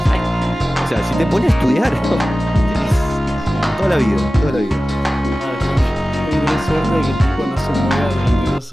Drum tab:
HH |xxxxxxxxx-xxxxxx|xxxxxxxxx-xxxxxx|xxxxxxxxx-xxxxxx|
TB |xx-xxx-xxx-xxx-x|xx-xxx-xxx-xxx-x|xx-xxx-xxx-xxx-x|
CP |----x-------x---|----x-------x---|----x-------x---|
BD |o-------o-----o-|o-------o-------|o-------o-----o-|